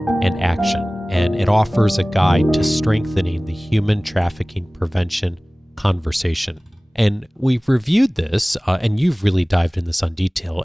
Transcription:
0, 0, Header, 1, 2, 480
1, 0, Start_track
1, 0, Key_signature, -3, "major"
1, 0, Tempo, 1077199
1, 509, Tempo, 1188119
1, 992, Time_signature, 4, 2, 24, 8
1, 1469, Tempo, 1151631
1, 2429, Tempo, 1200000
1, 3699, End_track
2, 0, Start_track
2, 0, Title_t, "Grand piano"
2, 0, Program_c, 0, 0
2, 0, Control_c, 0, 64, 127
2, 0, Note_on_c, 0, 39, 52
2, 0, Note_on_c, 0, 46, 38
2, 0, Note_on_c, 0, 51, 36
2, 0, Note_on_c, 0, 55, 42
2, 0, Note_on_c, 0, 70, 46
2, 0, Note_on_c, 0, 75, 59
2, 0, Note_on_c, 0, 82, 46
2, 30, Note_on_c, 0, 58, 37
2, 31, Note_on_c, 0, 79, 43
2, 244, Note_off_c, 0, 46, 0
2, 245, Note_off_c, 0, 79, 0
2, 254, Note_off_c, 0, 55, 0
2, 259, Note_on_c, 0, 77, 44
2, 261, Note_on_c, 0, 55, 35
2, 485, Note_off_c, 0, 75, 0
2, 492, Note_off_c, 0, 77, 0
2, 493, Note_off_c, 0, 70, 0
2, 511, Note_on_c, 0, 46, 32
2, 512, Note_on_c, 0, 75, 39
2, 733, Note_off_c, 0, 75, 0
2, 735, Note_off_c, 0, 51, 0
2, 741, Note_off_c, 0, 55, 0
2, 746, Note_on_c, 0, 74, 39
2, 747, Note_on_c, 0, 55, 32
2, 935, Note_off_c, 0, 39, 0
2, 941, Note_on_c, 0, 39, 33
2, 958, Note_off_c, 0, 46, 0
2, 964, Note_on_c, 0, 46, 31
2, 976, Note_off_c, 0, 74, 0
2, 978, Note_off_c, 0, 58, 0
2, 984, Note_on_c, 0, 58, 31
2, 985, Note_off_c, 0, 55, 0
2, 997, Control_c, 0, 64, 0
2, 999, Note_off_c, 0, 82, 0
2, 1008, Note_on_c, 0, 63, 30
2, 1029, Note_on_c, 0, 67, 31
2, 1051, Note_on_c, 0, 75, 36
2, 1080, Control_c, 0, 64, 127
2, 2684, Note_off_c, 0, 39, 0
2, 2707, Note_off_c, 0, 46, 0
2, 2726, Note_off_c, 0, 58, 0
2, 2751, Note_off_c, 0, 63, 0
2, 2771, Note_off_c, 0, 67, 0
2, 2792, Note_off_c, 0, 75, 0
2, 3699, End_track
0, 0, End_of_file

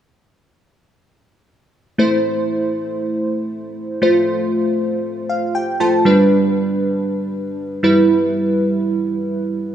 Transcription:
0, 0, Header, 1, 2, 480
1, 0, Start_track
1, 0, Key_signature, 0, "minor"
1, 0, Tempo, 508475
1, 1877, Time_signature, 4, 2, 24, 8
1, 9199, End_track
2, 0, Start_track
2, 0, Title_t, "Synth keys"
2, 0, Program_c, 0, 88
2, 1873, Note_on_c, 0, 57, 68
2, 1877, Note_on_c, 0, 64, 64
2, 1882, Note_on_c, 0, 72, 78
2, 3757, Note_off_c, 0, 57, 0
2, 3759, Note_off_c, 0, 64, 0
2, 3762, Note_off_c, 0, 72, 0
2, 3792, Note_on_c, 0, 57, 71
2, 3797, Note_on_c, 0, 65, 66
2, 3802, Note_on_c, 0, 72, 79
2, 4998, Note_on_c, 0, 77, 62
2, 5221, Note_off_c, 0, 77, 0
2, 5237, Note_on_c, 0, 79, 63
2, 5441, Note_off_c, 0, 57, 0
2, 5443, Note_off_c, 0, 65, 0
2, 5446, Note_off_c, 0, 72, 0
2, 5460, Note_off_c, 0, 79, 0
2, 5475, Note_on_c, 0, 57, 52
2, 5477, Note_on_c, 0, 65, 49
2, 5478, Note_on_c, 0, 81, 69
2, 5480, Note_on_c, 0, 72, 58
2, 5700, Note_off_c, 0, 81, 0
2, 5713, Note_on_c, 0, 55, 71
2, 5716, Note_off_c, 0, 57, 0
2, 5717, Note_off_c, 0, 65, 0
2, 5717, Note_on_c, 0, 62, 69
2, 5718, Note_off_c, 0, 72, 0
2, 5722, Note_on_c, 0, 71, 80
2, 7361, Note_off_c, 0, 55, 0
2, 7363, Note_off_c, 0, 62, 0
2, 7366, Note_off_c, 0, 71, 0
2, 7392, Note_on_c, 0, 55, 71
2, 7397, Note_on_c, 0, 64, 63
2, 7402, Note_on_c, 0, 71, 80
2, 9199, Note_off_c, 0, 55, 0
2, 9199, Note_off_c, 0, 64, 0
2, 9199, Note_off_c, 0, 71, 0
2, 9199, End_track
0, 0, End_of_file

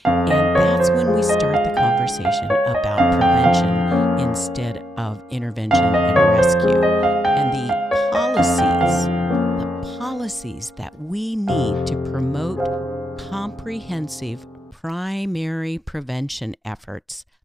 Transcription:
0, 0, Header, 1, 2, 480
1, 0, Start_track
1, 0, Key_signature, -4, "minor"
1, 0, Tempo, 489796
1, 56, Time_signature, 3, 2, 24, 8
1, 2936, Tempo, 455581
1, 5816, Tempo, 437318
1, 7736, Tempo, 453858
1, 9656, Tempo, 502513
1, 10616, Tempo, 597015
1, 11576, Tempo, 546448
1, 14403, End_track
2, 0, Start_track
2, 0, Title_t, "Grand piano"
2, 0, Program_c, 0, 0
2, 49, Note_on_c, 0, 77, 71
2, 64, Note_on_c, 0, 41, 53
2, 255, Control_c, 0, 64, 127
2, 296, Note_off_c, 0, 77, 0
2, 299, Note_on_c, 0, 75, 67
2, 541, Note_on_c, 0, 73, 70
2, 546, Note_off_c, 0, 75, 0
2, 558, Control_c, 0, 64, 0
2, 559, Note_on_c, 0, 53, 43
2, 781, Note_on_c, 0, 72, 54
2, 790, Note_off_c, 0, 73, 0
2, 1045, Note_on_c, 0, 56, 33
2, 1051, Note_on_c, 0, 65, 38
2, 1267, Note_on_c, 0, 75, 60
2, 1278, Note_off_c, 0, 72, 0
2, 1337, Note_off_c, 0, 53, 0
2, 1480, Note_off_c, 0, 41, 0
2, 1507, Note_off_c, 0, 75, 0
2, 1507, Note_on_c, 0, 77, 65
2, 1726, Control_c, 0, 64, 127
2, 1732, Note_on_c, 0, 79, 72
2, 1741, Note_off_c, 0, 77, 0
2, 1996, Control_c, 0, 64, 0
2, 2205, Note_on_c, 0, 77, 66
2, 2216, Note_off_c, 0, 79, 0
2, 2450, Note_on_c, 0, 73, 63
2, 2460, Note_off_c, 0, 77, 0
2, 2690, Note_on_c, 0, 75, 55
2, 2700, Note_off_c, 0, 73, 0
2, 2899, Note_off_c, 0, 56, 0
2, 2902, Note_off_c, 0, 65, 0
2, 2920, Note_on_c, 0, 77, 78
2, 2926, Note_off_c, 0, 75, 0
2, 2935, Note_on_c, 0, 41, 51
2, 3164, Note_on_c, 0, 79, 72
2, 3165, Note_off_c, 0, 77, 0
2, 3165, Control_c, 0, 64, 127
2, 3403, Note_on_c, 0, 77, 74
2, 3410, Note_off_c, 0, 79, 0
2, 3420, Note_on_c, 0, 53, 41
2, 3902, Note_on_c, 0, 58, 37
2, 3904, Note_on_c, 0, 61, 41
2, 3912, Control_c, 0, 64, 0
2, 4196, Note_off_c, 0, 53, 0
2, 4341, Note_off_c, 0, 41, 0
2, 4603, Control_c, 0, 64, 127
2, 5345, Control_c, 0, 64, 0
2, 5772, Note_off_c, 0, 58, 0
2, 5773, Note_off_c, 0, 61, 0
2, 5780, Note_off_c, 0, 77, 0
2, 5796, Note_on_c, 0, 77, 86
2, 5813, Note_on_c, 0, 41, 50
2, 6004, Control_c, 0, 64, 127
2, 6045, Note_on_c, 0, 75, 64
2, 6048, Note_off_c, 0, 77, 0
2, 6288, Note_on_c, 0, 73, 76
2, 6293, Note_off_c, 0, 75, 0
2, 6302, Note_on_c, 0, 53, 45
2, 6315, Control_c, 0, 64, 0
2, 6533, Note_on_c, 0, 72, 65
2, 6539, Note_off_c, 0, 73, 0
2, 6796, Note_on_c, 0, 56, 38
2, 6804, Note_on_c, 0, 60, 39
2, 7020, Note_on_c, 0, 75, 63
2, 7027, Note_off_c, 0, 72, 0
2, 7081, Note_off_c, 0, 53, 0
2, 7222, Note_off_c, 0, 41, 0
2, 7244, Note_on_c, 0, 77, 64
2, 7259, Note_off_c, 0, 75, 0
2, 7461, Control_c, 0, 64, 127
2, 7481, Note_on_c, 0, 79, 67
2, 7486, Note_off_c, 0, 77, 0
2, 7749, Control_c, 0, 64, 0
2, 7961, Note_off_c, 0, 79, 0
2, 7963, Note_on_c, 0, 77, 58
2, 8195, Note_on_c, 0, 73, 66
2, 8205, Note_off_c, 0, 77, 0
2, 8441, Note_off_c, 0, 73, 0
2, 8443, Note_on_c, 0, 75, 56
2, 8642, Note_off_c, 0, 56, 0
2, 8646, Note_off_c, 0, 60, 0
2, 8676, Note_on_c, 0, 77, 70
2, 8680, Note_off_c, 0, 75, 0
2, 8694, Note_on_c, 0, 41, 46
2, 8885, Control_c, 0, 64, 127
2, 8905, Note_on_c, 0, 79, 62
2, 8912, Note_off_c, 0, 77, 0
2, 9143, Note_on_c, 0, 77, 66
2, 9146, Note_off_c, 0, 79, 0
2, 9158, Note_on_c, 0, 53, 42
2, 9661, Note_on_c, 0, 58, 32
2, 9666, Note_on_c, 0, 61, 34
2, 9667, Control_c, 0, 64, 0
2, 9942, Note_off_c, 0, 53, 0
2, 10092, Note_off_c, 0, 41, 0
2, 10360, Control_c, 0, 64, 127
2, 11095, Control_c, 0, 64, 0
2, 11545, Note_off_c, 0, 58, 0
2, 11547, Note_off_c, 0, 61, 0
2, 11550, Note_off_c, 0, 77, 0
2, 11562, Note_on_c, 0, 77, 38
2, 11573, Note_on_c, 0, 41, 33
2, 11576, Note_on_c, 0, 48, 32
2, 11767, Control_c, 0, 64, 127
2, 12516, Note_on_c, 0, 68, 26
2, 12532, Note_on_c, 0, 72, 26
2, 12536, Note_off_c, 0, 77, 0
2, 12549, Note_on_c, 0, 77, 26
2, 14403, Note_off_c, 0, 41, 0
2, 14403, Note_off_c, 0, 48, 0
2, 14403, Note_off_c, 0, 68, 0
2, 14403, Note_off_c, 0, 72, 0
2, 14403, Note_off_c, 0, 77, 0
2, 14403, End_track
0, 0, End_of_file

